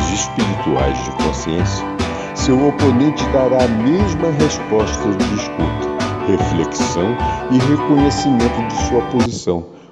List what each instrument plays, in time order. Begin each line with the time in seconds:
Already playing: upright piano G5
0.00 upright bass G1, steel-string acoustic guitar C3 E3 A3 E4 G4, clean electric guitar G3, honky-tonk piano E5 G5 C6
0.18 steel-string acoustic guitar A3 E4 G4, honky-tonk piano E5 G5 C6, muted upright bass stroke
0.38 upright bass A1, steel-string acoustic guitar C3 E3 A3 E4 G4, honky-tonk piano E5 G5 C6, snare, open hi-hat
0.56 clean electric guitar C3 G3, steel-string acoustic guitar E4 G4, honky-tonk piano E5 G5 C6, upright piano A5, muted upright bass stroke
0.60 steel-string acoustic guitar A3
0.76 upright bass B1, clean electric guitar C3 G3, steel-string acoustic guitar E3 A3 E4, honky-tonk piano E5 G5 C6, upright piano G5, kick, open hi-hat
0.81 steel-string acoustic guitar G4
0.98 steel-string acoustic guitar A3 E4 G4, honky-tonk piano E5 G5 C6, muted upright bass stroke
1.16 upright bass C2, steel-string acoustic guitar C3 E3 A3 E4, honky-tonk piano E5 G5 C6, upright piano A5, snare
1.21 steel-string acoustic guitar G4
1.38 clean electric guitar C3 G3, steel-string acoustic guitar A3 E4 G4, honky-tonk piano E5 G5 C6
1.58 steel-string acoustic guitar G2 D3 E3 G3 B3 G4, upright bass G2, honky-tonk piano D5 G5 B5, kick, open hi-hat
1.78 steel-string acoustic guitar E3 G3 B3 G4, honky-tonk piano D5 G5 B5, muted upright bass stroke
1.98 upright bass E2, steel-string acoustic guitar G2 D3 E3 G3 B3 G4, honky-tonk piano D5 G5 B5, snare, open hi-hat
2.18 clean electric guitar G2 D3, steel-string acoustic guitar E3 G3 B3 G4, honky-tonk piano D5 G5 A5, muted upright bass stroke
2.37 clean electric guitar G2 D3, upright bass B2, steel-string acoustic guitar E3 G3 B3 G4, honky-tonk piano D5 G5 D6, kick, open hi-hat
2.58 steel-string acoustic guitar E3 G3 B3 G4, honky-tonk piano D5 G5 B5, muted upright bass stroke
2.78 steel-string acoustic guitar G2 D3 E3 G3 B3 G4, upright bass G2, honky-tonk piano D5 G5 B5, snare, open hi-hat
2.98 clean electric guitar G2 D3, steel-string acoustic guitar E3 G3 B3 G4, honky-tonk piano D5 G5 B5
3.18 upright bass D2, steel-string acoustic guitar G2 D3 E3 G3 B3 G4, honky-tonk piano D5 G5 B5, kick, open hi-hat
3.38 steel-string acoustic guitar E3 G3 B3 G4, honky-tonk piano D5 G5 B5, muted upright bass stroke
3.58 upright bass E2, steel-string acoustic guitar G2 D3 E3 G3 B3 G4, honky-tonk piano D5 G5 A5, snare, open hi-hat
3.79 clean electric guitar G2 D3, steel-string acoustic guitar E3 G3 B3 G4, honky-tonk piano D5 G5 B5
3.99 upright bass F#2, clean electric guitar G2 D3, steel-string acoustic guitar E3 G3 B3 G4, honky-tonk piano D5 G5 B5, kick, open hi-hat
4.19 steel-string acoustic guitar E3 G3 B3 G4, honky-tonk piano D5 F#5 G5 B5, muted upright bass stroke
4.39 upright bass E2, steel-string acoustic guitar G2 D3 E3 G3 B3 G4, honky-tonk piano D5 G5 B5, snare, open hi-hat
4.58 clean electric guitar G2 D3, steel-string acoustic guitar E3 G3 B3 G4, honky-tonk piano D5 G5 B5, muted upright bass stroke
4.79 upright bass D2, steel-string acoustic guitar D3 F#3 A3 B3 F#4, honky-tonk piano D5 F#5 A5, kick, open hi-hat
4.99 steel-string acoustic guitar A3 B3 F#4, honky-tonk piano D5 F#5 A5, muted upright bass stroke
5.19 upright bass B1, steel-string acoustic guitar D3 F#3 A3 B3 F#4, honky-tonk piano D5 F#5 A5, snare
5.38 clean electric guitar D3, steel-string acoustic guitar A3 B3 F#4, upright piano D5, honky-tonk piano D5 F#5 A5, muted upright bass stroke
5.59 upright bass A1, clean electric guitar D3, steel-string acoustic guitar F#3 A3 B3 F#4, honky-tonk piano D5 F#5 B5, kick, open hi-hat
5.79 steel-string acoustic guitar A3 B3 F#4, honky-tonk piano D5 F#5 A5, muted upright bass stroke
5.98 upright bass G1, steel-string acoustic guitar D3 F#3 A3 B3 F#4, honky-tonk piano D5 F#5 A5, upright piano E5, snare, open hi-hat
6.19 clean electric guitar D3, steel-string acoustic guitar A3 B3 F#4, honky-tonk piano D5 F#5 A5
6.37 upright bass A1, steel-string acoustic guitar D3 F#3 A3 B3 F#4, honky-tonk piano D5 F#5 A5, upright piano F#5, kick, open hi-hat
6.59 steel-string acoustic guitar A3 B3 F#4, honky-tonk piano D5 F#5 B5, muted upright bass stroke
6.78 upright bass E1, steel-string acoustic guitar D3 F#3 A3 B3 F#4, honky-tonk piano D5 F#5 A5, upright piano A5, snare, open hi-hat
6.99 clean electric guitar D3, steel-string acoustic guitar A3 B3 F#4, honky-tonk piano D5 F#5 A5, muted upright bass stroke
7.18 upright bass F#1, clean electric guitar D3, steel-string acoustic guitar F#3 A3 B3 F#4, honky-tonk piano D5 F#5 A5, upright piano A5, kick, open hi-hat
7.39 steel-string acoustic guitar A3 B3 F#4, honky-tonk piano D5 F#5 A5, muted upright bass stroke
7.59 upright bass A1, steel-string acoustic guitar D3 F#3 A3 B3 F#4, honky-tonk piano D5 F#5 B5, snare, open hi-hat
7.78 clean electric guitar D3, steel-string acoustic guitar A3 B3 F#4, honky-tonk piano D5 F#5 A5, upright piano B5, muted upright bass stroke
7.97 upright bass G1, steel-string acoustic guitar G2 D3 E3 G3 B3 G4, honky-tonk piano D5 G5 B5, upright piano G5, kick, open hi-hat
8.18 steel-string acoustic guitar G3 B3 G4, honky-tonk piano D5 G5 B5, upright piano G5, muted upright bass stroke
8.22 steel-string acoustic guitar E3
8.39 upright bass D2, steel-string acoustic guitar G2 D3 E3 G3 B3 G4, honky-tonk piano D5 G5 B5, snare, open hi-hat
8.57 clean electric guitar G2 D3, steel-string acoustic guitar G3 B3 G4, honky-tonk piano D5 G5 A5, upright piano A5, muted upright bass stroke
8.62 steel-string acoustic guitar E3
8.70 upright piano A5
8.77 upright bass E2, clean electric guitar G2 D3, steel-string acoustic guitar E3 G3, honky-tonk piano D5 G5 A5, upright piano G5, kick, open hi-hat
8.81 steel-string acoustic guitar B3 G4
8.99 steel-string acoustic guitar E3 G3 B3 G4, honky-tonk piano D5 G5 D6, muted upright bass stroke
9.17 steel-string acoustic guitar G2 D3 E3 G3 B3, upright bass G2, honky-tonk piano D5 G5 B5, upright piano A5, snare
9.21 steel-string acoustic guitar G4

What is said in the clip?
espirituais de consciência, seu oponente dará a mesma resposta de escuta, reflexão e reconhecimento de sua posição,